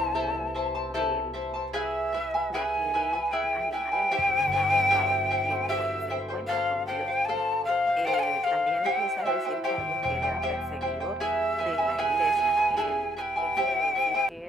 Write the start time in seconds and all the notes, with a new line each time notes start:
Already playing: E4 C5 A5
0.15 E4 A4 C5 E5 A5
0.54 E4 C5 E5 A5
0.75 E4 C5 A5
0.94 E4 A4 C5 E5 A5
1.33 E4 C5 E5 A5
1.54 E4 C5 A5
1.73 E4 G#4 B4 E5 F5 G#5
1.78 E5
2.13 E4 B4 E5 G#5
2.34 E4 B4 G#5
2.52 E4 G#4 B4 E5 G#5
2.94 E4 B4 E5 G#5
3.13 E4 B4 G#5
3.31 E4 G#4 B4 E5 G5
3.72 E4 B4 E5 G5 G#5
3.92 E4 B4 G#5
4.11 E4 G4 C5 E5 G5
4.52 E4 C5 E5 G5
4.70 E4 C5 G5
4.90 E4 G4 C5 E5 G5
5.30 E4 C5 E5 G5
5.50 E4 C5 G5
5.69 E4 G4 C5 E5 G5
6.10 E4 C5 E5 G5
6.29 E4 C5 G5
6.47 A4 C5 F5
6.87 A4 C5 F5 G5
7.08 C5 F5
7.25 A4 A5
7.29 C5 F5
7.65 A4 C5 F5
7.87 C5 F5
8.05 A4 C5 F5 G5
8.14 F5
8.19 G5 G#5
8.44 A4 C5 F5
8.67 C5 F5
8.84 E4 G4 C5 E5 G5
9.24 E4 C5 E5 G5
9.45 E4 C5 G5
9.63 E4 G4 C5 E5 G5
10.03 E4 C5 E5 G5
10.22 E4 C5 G5
10.42 E4 G4 C5 E5 G5
10.81 E4 C5 E5 G5
11.00 E4 C5 G5
11.20 E4 G#4 B4 E5 G#5
11.58 E4 B4 E5 G#5
11.78 E4 B4 G#5
11.98 E4 G#4 B4 E5 G#5
12.36 E4 B4 E5 G#5
12.57 E4 B4 G#5
12.76 E4 G#4 B4 E5 G#5 A5
12.82 G#5
13.16 E4 B4 E5 G#5
13.21 G5
13.36 E4 B4 G#5
13.57 E4 G4 C5 E5 G5
13.95 E4 C5 E5 G5
14.14 E4 C5 G5